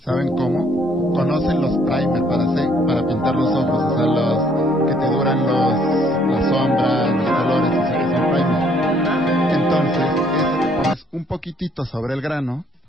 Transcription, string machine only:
0, 0, Header, 1, 2, 480
1, 0, Start_track
1, 0, Key_signature, -4, "minor"
1, 0, Tempo, 895522
1, 49, Time_signature, 4, 2, 24, 8
1, 5862, End_track
2, 0, Start_track
2, 0, Title_t, "String machine"
2, 0, Program_c, 0, 50
2, 50, Note_on_c, 0, 63, 66
2, 51, Note_on_c, 0, 53, 66
2, 51, Note_on_c, 0, 60, 63
2, 52, Note_on_c, 0, 68, 61
2, 52, Note_on_c, 0, 75, 74
2, 1001, Note_off_c, 0, 75, 0
2, 1007, Note_on_c, 0, 77, 83
2, 1951, Note_off_c, 0, 53, 0
2, 1951, Note_off_c, 0, 60, 0
2, 1951, Note_off_c, 0, 68, 0
2, 1959, Note_off_c, 0, 77, 0
2, 1964, Note_on_c, 0, 55, 64
2, 1964, Note_on_c, 0, 70, 63
2, 1965, Note_on_c, 0, 61, 64
2, 1967, Note_on_c, 0, 75, 75
2, 2919, Note_off_c, 0, 75, 0
2, 2932, Note_on_c, 0, 73, 83
2, 3867, Note_off_c, 0, 55, 0
2, 3867, Note_off_c, 0, 70, 0
2, 3868, Note_off_c, 0, 61, 0
2, 3881, Note_off_c, 0, 73, 0
2, 3887, Note_on_c, 0, 53, 73
2, 3887, Note_on_c, 0, 68, 61
2, 3888, Note_on_c, 0, 75, 74
2, 3890, Note_on_c, 0, 60, 62
2, 5789, Note_off_c, 0, 53, 0
2, 5789, Note_off_c, 0, 68, 0
2, 5789, Note_off_c, 0, 75, 0
2, 5790, Note_off_c, 0, 60, 0
2, 5807, Note_on_c, 0, 55, 65
2, 5808, Note_on_c, 0, 61, 63
2, 5809, Note_on_c, 0, 75, 75
2, 5810, Note_on_c, 0, 70, 67
2, 5862, Note_off_c, 0, 55, 0
2, 5862, Note_off_c, 0, 61, 0
2, 5862, Note_off_c, 0, 63, 0
2, 5862, Note_off_c, 0, 70, 0
2, 5862, Note_off_c, 0, 75, 0
2, 5862, End_track
0, 0, End_of_file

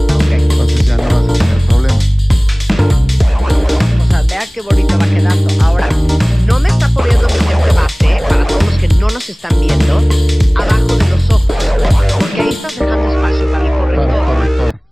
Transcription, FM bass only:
0, 0, Header, 1, 2, 480
1, 0, Start_track
1, 0, Tempo, 600000
1, 643, Time_signature, 4, 2, 24, 8
1, 11764, End_track
2, 0, Start_track
2, 0, Title_t, "FM bass"
2, 0, Program_c, 0, 39
2, 71, Note_on_c, 0, 38, 97
2, 768, Note_off_c, 0, 38, 0
2, 883, Note_on_c, 0, 34, 99
2, 1108, Note_off_c, 0, 34, 0
2, 1121, Note_on_c, 0, 29, 96
2, 1487, Note_off_c, 0, 29, 0
2, 1510, Note_on_c, 0, 31, 98
2, 2207, Note_off_c, 0, 31, 0
2, 2230, Note_on_c, 0, 31, 96
2, 2307, Note_off_c, 0, 31, 0
2, 2323, Note_on_c, 0, 36, 96
2, 2548, Note_off_c, 0, 36, 0
2, 3041, Note_on_c, 0, 34, 97
2, 3407, Note_off_c, 0, 34, 0
2, 3912, Note_on_c, 0, 43, 96
2, 4608, Note_off_c, 0, 43, 0
2, 4724, Note_on_c, 0, 39, 96
2, 4949, Note_off_c, 0, 39, 0
2, 4961, Note_on_c, 0, 34, 96
2, 5327, Note_off_c, 0, 34, 0
2, 5349, Note_on_c, 0, 34, 96
2, 5567, Note_off_c, 0, 34, 0
2, 6883, Note_on_c, 0, 29, 95
2, 7248, Note_off_c, 0, 29, 0
2, 7753, Note_on_c, 0, 38, 97
2, 8449, Note_off_c, 0, 38, 0
2, 8564, Note_on_c, 0, 34, 97
2, 8789, Note_off_c, 0, 34, 0
2, 8804, Note_on_c, 0, 29, 95
2, 9169, Note_off_c, 0, 29, 0
2, 11764, End_track
0, 0, End_of_file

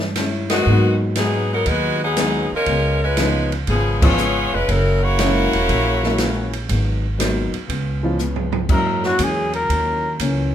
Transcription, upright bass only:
0, 0, Header, 1, 3, 480
1, 0, Start_track
1, 0, Tempo, 502092
1, 636, Time_signature, 4, 2, 24, 8
1, 10085, End_track
2, 0, Start_track
2, 0, Title_t, "Upright bass"
2, 0, Program_c, 0, 32
2, 0, Note_on_c, 0, 43, 77
2, 598, Note_off_c, 0, 43, 0
2, 635, Note_on_c, 0, 44, 85
2, 1557, Note_off_c, 0, 44, 0
2, 1589, Note_on_c, 0, 39, 82
2, 2366, Note_off_c, 0, 39, 0
2, 2549, Note_on_c, 0, 37, 77
2, 3475, Note_off_c, 0, 37, 0
2, 3516, Note_on_c, 0, 32, 90
2, 4289, Note_off_c, 0, 32, 0
2, 4328, Note_on_c, 0, 29, 65
2, 4467, Note_off_c, 0, 29, 0
2, 4479, Note_on_c, 0, 30, 88
2, 5251, Note_off_c, 0, 30, 0
2, 5282, Note_on_c, 0, 28, 68
2, 5423, Note_off_c, 0, 28, 0
2, 5441, Note_on_c, 0, 34, 90
2, 6360, Note_off_c, 0, 34, 0
2, 6394, Note_on_c, 0, 32, 81
2, 7168, Note_off_c, 0, 32, 0
2, 7359, Note_on_c, 0, 37, 78
2, 8279, Note_off_c, 0, 37, 0
2, 8308, Note_on_c, 0, 42, 76
2, 8777, Note_off_c, 0, 42, 0
2, 8784, Note_on_c, 0, 40, 95
2, 9255, Note_off_c, 0, 40, 0
2, 9267, Note_on_c, 0, 39, 79
2, 9736, Note_off_c, 0, 39, 0
2, 9752, Note_on_c, 0, 37, 79
2, 10085, Note_off_c, 0, 37, 0
2, 10085, End_track
3, 0, Start_track
3, 0, Title_t, "Muted upright bass strokes"
3, 2408, Note_on_c, 9, 29, 41
3, 2504, Note_off_c, 9, 29, 0
3, 7204, Note_on_c, 9, 29, 42
3, 7300, Note_off_c, 9, 29, 0
3, 10085, End_track
0, 0, End_of_file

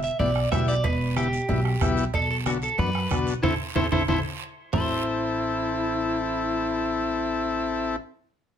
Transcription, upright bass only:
0, 0, Header, 1, 2, 480
1, 0, Start_track
1, 0, Tempo, 324149
1, 1247, Time_signature, 4, 2, 24, 8
1, 12704, End_track
2, 0, Start_track
2, 0, Title_t, "Upright bass"
2, 0, Program_c, 0, 32
2, 287, Note_on_c, 0, 35, 101
2, 671, Note_off_c, 0, 35, 0
2, 771, Note_on_c, 0, 35, 95
2, 1153, Note_off_c, 0, 35, 0
2, 1245, Note_on_c, 0, 28, 100
2, 2014, Note_off_c, 0, 28, 0
2, 2205, Note_on_c, 0, 35, 112
2, 2590, Note_off_c, 0, 35, 0
2, 2685, Note_on_c, 0, 35, 97
2, 3070, Note_off_c, 0, 35, 0
2, 3165, Note_on_c, 0, 35, 87
2, 3934, Note_off_c, 0, 35, 0
2, 4121, Note_on_c, 0, 42, 113
2, 4507, Note_off_c, 0, 42, 0
2, 4607, Note_on_c, 0, 35, 91
2, 4991, Note_off_c, 0, 35, 0
2, 5087, Note_on_c, 0, 33, 88
2, 5265, Note_off_c, 0, 33, 0
2, 5569, Note_on_c, 0, 33, 86
2, 5746, Note_off_c, 0, 33, 0
2, 5811, Note_on_c, 0, 33, 85
2, 5988, Note_off_c, 0, 33, 0
2, 6050, Note_on_c, 0, 33, 93
2, 6227, Note_off_c, 0, 33, 0
2, 7010, Note_on_c, 0, 33, 97
2, 11781, Note_off_c, 0, 33, 0
2, 12704, End_track
0, 0, End_of_file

